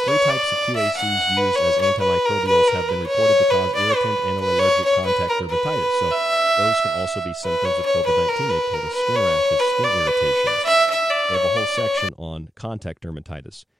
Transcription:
fiddle
0.07 C#5
0.30 D5
0.75 E5
0.96 F#5
1.37 B4
1.55 C#5
1.80 C#5
2.00 B4
2.25 A#4
2.47 B4
2.68 A#4
2.88 B4
3.06 C#5
3.50 B4
3.75 D5
3.95 B4
4.40 B4
4.59 C#5
4.84 C#5
5.05 B4
5.29 A#4
5.49 B4
6.11 E5
7.44 B4
7.65 C#5
7.85 C#5
8.05 B4
8.28 A#4
8.49 B4
8.73 A#4
8.94 B4
9.15 C#5
9.59 B4
9.83 D5
10.07 B4
10.47 D5
10.65 E5
10.90 E5
11.10 D5
11.34 C#5
11.56 D5
11.77 C#5
11.97 D5

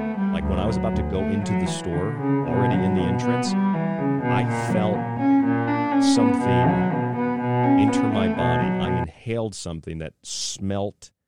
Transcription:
cello
Already playing: A3
0.18 G3
0.42 D2
0.67 F#3
0.92 D2
1.17 A3
1.42 F#3
1.66 E3
1.92 D3
2.19 C#3
2.46 B2
2.73 F#3
3.00 B2
3.23 B3
3.48 G3
3.74 E3
3.98 C#3
4.22 B2
4.45 A#2
4.70 F#3
4.95 A#2
5.20 C#4
5.44 A#2
5.68 D4
5.91 C#4
6.17 B3
6.42 B2
6.67 F#3
6.92 B2
7.16 B3
7.40 B2
7.63 C#4
7.88 B3
8.12 A3
8.37 B2
8.61 F#3
8.85 B2

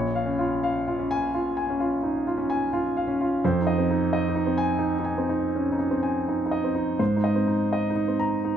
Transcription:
grand piano
Already playing: A#1 C#5
0.15 F5
0.26 C#4
0.39 F4
0.63 F5
0.87 F4
0.99 C#4
1.11 G#5
1.34 F4
1.57 G#5
1.70 C#4
1.80 F4
2.03 D#4
2.27 F4
2.37 C#4
2.50 G#5
2.73 F4
2.97 F5
3.08 C#4
3.21 F4
3.45 F2 C5
3.62 D#4
3.67 D#5
3.78 C4
3.91 D#4
4.13 D#5
4.29 D#4
4.35 D#4
4.46 C4
4.58 G#5
4.79 D#4
4.99 D#4
5.05 G#5
5.18 C4
5.29 D#4
5.55 C#4
5.72 D#4
5.79 D#4
5.91 C4
6.03 G#5
6.28 D#4
6.46 D#4
6.51 D#5
6.64 C4
6.75 D#4
6.99 G#2 C5
7.17 D#4
7.24 D#5
7.35 C4
7.47 D#4
7.73 D#5
7.90 D#4
7.96 D#4
8.08 C4
8.20 A#5
8.44 D#4

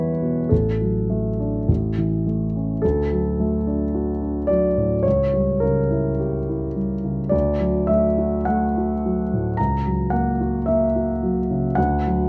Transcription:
grand piano
Already playing: E2 E3 G3 B3 E4 B4 C#5
0.22 B2
0.49 A1 A4
0.81 F#3
1.10 A3
1.40 D4
1.69 A1
1.98 E3
2.26 A3
2.56 C#4
2.82 D2 A4
3.12 F#3
3.40 A3
3.67 D4
3.94 F#4
4.22 D4
4.47 F#3 D5
4.78 A2
5.03 C#2 C#5
5.33 G3
5.60 C#3 A#4
5.90 E4
6.20 G4
6.49 E4
6.75 G3
7.04 C#3
7.29 D2 D5
7.60 F#3
7.87 A3 E5
8.18 F#4
8.45 A3 F#5
8.77 F#4
9.05 F#3
9.34 A2
9.57 C#2 A#5
9.86 F#3
10.10 A#3 F#5
10.41 F#4
10.66 A#3 E5
10.96 F#4
11.23 F#3
11.51 C#3
11.75 D2 F#5
12.07 F#3

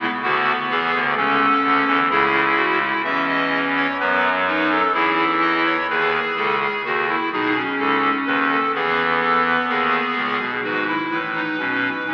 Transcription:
pipe organ
Already playing: B3
0.23 D2 D3 B3 F#4
0.71 E2 E3 G#4
0.94 D2 D3
1.17 C#2 C#3 C#4 A4
1.64 D2 D3
1.87 E2 E3
2.11 C#2 C#3 E4 G#4
2.57 F#4
2.81 E4
3.04 E2 E3 C#4 E5
3.29 D#5
3.76 C#5
4.00 F#2 F#3 B3 B4
4.48 D#4 B4
4.71 A4
4.94 E2 E3 E4 G#4
5.41 D#5
5.66 C#5
5.90 D#2 D#3 G#4 B4
6.37 C#2 C#3 A4
6.61 G#4
6.85 D#2 D#3 F#4
7.09 E4
7.33 B1 B2 D#4 G#4
7.56 C#4
7.79 C#2 C#3 A4
8.27 D#2 D#3 B4
8.51 A4
8.75 E2 E3 B3 G#4
9.23 A4
9.46 B4
9.69 D#2 D#3 G#4
10.17 C#2 C#3
10.40 B1 B2
10.64 G#1 G#2 F#4 B4
10.88 E4
11.11 A1 A2 B4
11.36 D#4
11.59 B1 B2 C#4
12.07 G#1 G#2 C#4

